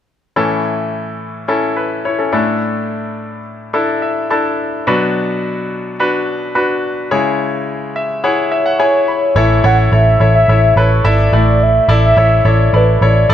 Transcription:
0.36 2.29 A2 medium
0.36 2.29 E3 medium
0.36 1.43 C#4 medium
0.36 1.43 E4 medium
0.36 1.43 A4 medium
1.48 1.77 C#4 medium
1.48 1.77 E4 medium
1.48 1.77 A4 medium
1.77 2.04 B4 soft
2.05 2.19 E4 soft
2.05 2.19 C#5 medium
2.19 2.46 C#4 soft
2.19 2.31 A4 soft
2.32 4.54 A2 soft
2.32 4.54 A3 soft
2.32 3.39 D4 medium
2.32 3.39 E4 medium
2.32 3.39 A4 medium
3.73 4.27 D4 medium
3.73 4.27 E4 medium
3.73 4.27 A4 medium
4.02 4.28 E5 medium
4.30 4.84 D4 medium
4.30 4.84 E4 medium
4.30 4.84 A4 medium
4.30 4.83 A5 medium
4.87 7.08 B2 medium
4.87 7.08 F#3 medium
4.87 5.93 D4 medium
4.87 5.93 F#4 medium
4.87 5.93 B4 medium
5.99 6.52 D4 medium
5.99 6.53 F#4 medium
5.99 6.53 B4 medium
6.55 7.08 D4 medium
6.55 7.09 F#4 medium
6.55 7.08 B4 medium
7.11 9.32 C#3 medium
7.11 9.33 G#3 medium
7.11 8.18 E4 medium
7.11 8.18 G#4 medium
7.11 8.18 C#5 medium
7.96 8.22 E5 medium
8.24 8.77 E4 medium
8.24 8.77 G#4 medium
8.24 8.77 C#5 medium
8.24 8.50 F#5 medium
8.52 9.38 C#5 medium
8.52 8.65 E5 medium
8.66 8.79 F#5 medium
8.79 9.33 E4 medium
8.79 9.33 G#4 soft
8.79 9.33 C#5 medium
8.79 9.06 G#5 medium
9.08 9.34 B5 medium
9.36 9.59 A1 medium
9.36 10.17 A2 soft
9.36 10.17 E3 medium
9.36 9.62 E4 medium
9.36 9.62 A4 medium
9.36 9.62 C#5 medium
9.36 9.65 E5 medium
9.64 9.87 A1 medium
9.64 9.90 E4 medium
9.64 9.91 A4 medium
9.64 9.91 C#5 medium
9.64 9.78 F#5 medium
9.92 10.15 A1 medium
9.92 10.19 E4 medium
9.92 10.19 A4 medium
9.92 10.19 C#5 medium
9.92 10.32 E5 medium
10.20 10.44 A1 medium
10.20 10.47 E4 medium
10.20 10.47 A4 medium
10.20 10.47 C#5 medium
10.35 10.74 E5 medium
10.48 10.72 A1 medium
10.48 10.75 E4 medium
10.48 10.76 A4 soft
10.48 10.76 C#5 medium
10.76 10.99 A1 medium
10.76 11.03 E4 medium
10.76 11.03 A4 medium
10.76 11.04 B4 medium
10.76 11.07 C#5 medium
11.04 11.28 G#1 medium
11.04 11.31 E4 medium
11.04 11.31 A4 medium
11.04 11.64 D5 medium
11.04 11.31 E5 medium
11.32 11.79 A1 medium
11.32 12.13 A2 soft
11.32 12.14 A3 soft
11.32 11.86 E4 medium
11.32 11.86 A4 soft
11.32 11.86 D5 medium
11.63 12.04 E5 medium
11.88 12.12 A1 medium
11.88 12.15 E4 medium
11.88 12.16 A4 medium
11.88 12.16 D5 medium
12.06 12.50 E5 medium
12.17 12.40 A1 medium
12.17 12.44 E4 medium
12.17 12.43 A4 medium
12.17 12.44 C#5 medium
12.45 12.68 A1 medium
12.45 12.72 E4 medium
12.45 12.72 A4 medium
12.45 12.72 C#5 medium
12.45 12.77 D5 medium
12.73 12.96 A1 medium
12.73 13.00 E4 medium
12.73 13.00 A4 medium
12.73 13.03 B4 medium
12.73 13.00 D5 medium
13.01 13.25 A1 medium
13.01 13.28 E4 medium
13.01 13.28 A4 medium
13.01 13.29 C#5 medium
13.01 13.33 D5 loud
13.29 13.33 A1 medium
13.29 13.33 E4 medium
13.29 13.33 A4 medium
13.29 13.33 D5 medium

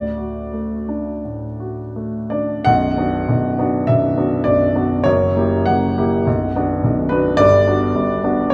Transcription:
0.00 1.20 D2 soft
0.00 2.29 D5 medium
0.18 0.74 F#4 soft
0.53 1.10 A3 soft
0.89 1.45 D4 soft
1.25 1.81 A2 soft
1.60 2.17 F#4 soft
1.96 2.53 A3 soft
2.30 2.66 D4 soft
2.30 2.65 D5 medium
2.65 2.97 B0 medium
2.65 2.97 B1 medium
2.65 3.87 F#5 loud
2.98 3.26 B3 soft
2.98 3.25 D4 soft
2.98 3.26 F#4 soft
3.28 3.58 B0 soft
3.28 3.58 B1 medium
3.59 3.85 B3 soft
3.59 3.85 D4 soft
3.59 3.86 F#4 soft
3.87 4.16 B0 soft
3.87 4.16 B1 medium
3.87 4.45 E5 medium
4.17 4.43 B3 soft
4.17 4.43 D4 soft
4.17 4.43 F#4 soft
4.44 4.75 B0 medium
4.44 4.75 B1 medium
4.44 5.05 D5 medium
4.75 5.02 B3 soft
4.75 5.03 D4 soft
4.75 5.03 F#4 medium
5.04 5.36 F#1 medium
5.04 5.36 F#2 medium
5.04 5.67 C#5 medium
5.36 5.65 A#3 soft
5.36 5.65 E4 soft
5.36 5.65 G4 soft
5.66 5.96 F#1 medium
5.66 5.97 F#2 medium
5.66 6.82 F#5 medium
5.97 6.24 A#3 soft
5.97 6.24 E4 medium
5.97 6.24 G4 medium
6.26 6.54 B0 medium
6.26 6.55 B1 medium
6.56 6.81 B3 medium
6.56 6.81 D4 soft
6.56 6.81 F#4 soft
6.84 7.11 B0 medium
6.84 7.11 B1 medium
7.09 7.37 B3 soft
7.09 7.37 D4 soft
7.09 7.37 F#4 medium
7.09 7.38 B4 medium
7.37 7.66 G1 medium
7.37 7.66 G2 medium
7.37 8.51 D5 loud
7.67 7.93 B3 soft
7.67 7.93 D4 soft
7.67 7.93 F#4 medium
7.95 8.23 G1 medium
7.95 8.23 G2 medium
8.24 8.50 B3 soft
8.24 8.50 D4 medium
8.24 8.50 F#4 medium
8.50 8.54 C#5 medium

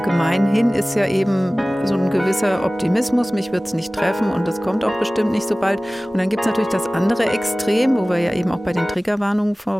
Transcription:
0.00 0.11 G#3 medium
0.00 0.11 D#4 medium
0.00 0.11 A#4 medium
0.00 0.09 B4 medium
0.00 0.09 D#5 medium
0.00 0.11 F#5 loud
0.00 0.24 G#5 medium
0.00 0.11 B5 medium
0.00 0.11 D#6 medium
0.08 1.04 C#3 loud
0.08 1.04 C#4 medium
0.08 1.05 B4 medium
0.08 1.05 D#5 medium
0.08 1.05 F5 loud
1.57 2.18 C#3 loud
1.57 2.18 C#4 medium
1.57 2.18 B4 medium
1.57 2.19 D#5 medium
1.57 2.19 G#5 loud
2.18 3.15 G#3 medium
2.18 3.15 D#4 medium
2.18 3.15 A#4 medium
2.18 3.15 B4 medium
2.18 3.16 F#5 loud
3.97 4.70 G#3 medium
3.97 4.70 D#4 medium
3.97 4.70 A#4 medium
3.97 4.70 B4 medium
3.97 4.71 G#5 loud
4.87 5.83 A#3 medium
4.87 5.83 F4 medium
4.87 5.83 G#4 medium
4.87 5.83 C#5 medium
4.87 5.84 A#5 loud
6.37 7.09 A#3 medium
6.37 7.10 F4 medium
6.37 7.10 G#4 medium
6.37 7.10 C#5 medium
6.37 7.10 A#5 loud
6.67 7.23 C#6 medium
7.26 8.22 G#3 loud
7.26 8.22 D#4 medium
7.26 8.23 A#4 medium
7.26 8.23 B4 medium
7.26 8.23 F#5 loud
8.77 8.95 G#3 medium
8.77 8.95 D#4 medium
8.77 8.95 A#4 medium
8.77 8.95 B4 medium
8.77 8.95 F#5 loud

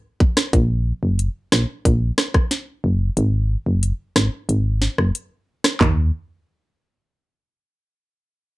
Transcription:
0.20 kick loud
0.37 cross-stick medium
0.37 snare loud
0.53 0.93 A#1 loud
0.53 kick loud
0.53 closed hi-hat medium
1.03 1.29 F#1 medium
1.19 closed hi-hat medium
1.52 1.65 A#1 medium
1.52 cross-stick loud
1.52 snare loud
1.85 2.12 A#1 loud
1.85 kick medium
1.85 closed hi-hat medium
2.18 cross-stick medium
2.18 snare loud
2.34 kick medium
2.34 cross-stick medium
2.51 snare medium
2.51 closed hi-hat medium
2.84 3.10 F#1 loud
3.17 3.57 G#1 loud
3.17 closed hi-hat medium
3.66 3.93 F#1 medium
3.83 closed hi-hat medium
4.16 4.29 G#1 loud
4.16 cross-stick loud
4.16 snare loud
4.49 4.89 G#1 loud
4.49 closed hi-hat medium
4.82 snare medium
4.98 5.12 F#1 medium
4.98 cross-stick medium
5.15 closed hi-hat medium
5.64 cross-stick medium
5.64 snare loud
5.81 6.11 D#2 loud
5.81 kick loud
5.81 clap medium
5.81 floor tom loud

